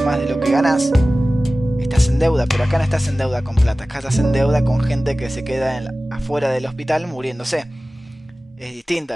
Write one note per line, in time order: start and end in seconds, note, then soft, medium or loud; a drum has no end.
0.00 0.91 D2 medium
0.00 0.91 D3 soft
0.00 0.91 A3 soft
0.00 0.95 B3 medium
0.00 0.46 C#4 medium
0.00 0.42 D4 medium
0.00 0.92 B4 medium
0.00 0.42 C#5 medium
0.00 0.45 D5 medium
0.42 0.65 C#5 medium
0.42 closed hi-hat soft
0.46 0.68 C#4 medium
0.92 1.92 A1 medium
0.92 1.62 C3 soft
0.92 1.62 G3 soft
0.92 2.98 B4 medium
0.92 kick medium
0.92 closed hi-hat medium
0.97 1.63 B3 medium
1.45 closed hi-hat soft
1.95 2.45 B1 medium
1.95 kick medium
1.95 closed hi-hat soft
2.50 3.58 G1 medium
2.50 finger snap medium
2.50 closed hi-hat medium
3.05 closed hi-hat soft
3.57 4.11 A1 medium
3.57 kick medium
3.57 closed hi-hat soft
4.08 7.73 B2 medium
4.14 7.81 B1 medium
4.14 7.78 A3 medium
4.19 7.84 D4 medium
4.24 7.89 C#5 medium